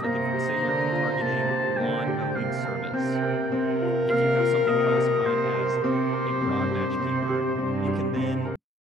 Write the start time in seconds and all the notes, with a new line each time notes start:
0.04 C3 A#3 C5 A#5
0.33 G4
0.62 D3 A#3
0.91 F4
1.20 C3 A#3 A5
1.50 G4
1.77 D3 A#3 G5
2.07 G4
2.35 C3 A#3 F5
2.65 A#4
2.93 C3 C4 A#4 G5
3.23 A#4
3.52 C3 C4
3.81 F4
4.10 C3 A#3 F5
4.38 F4
4.67 C3 A#3 D#5
4.96 G4
5.25 C3 A#3 C5
5.54 A#4
5.82 C3 C4 G4 C5
6.12 A#4
6.41 G2 C4
6.70 G4
7.00 C3 C4
7.29 G4
7.58 G2 C4
7.87 G4
8.16 C3 C4
8.45 A#4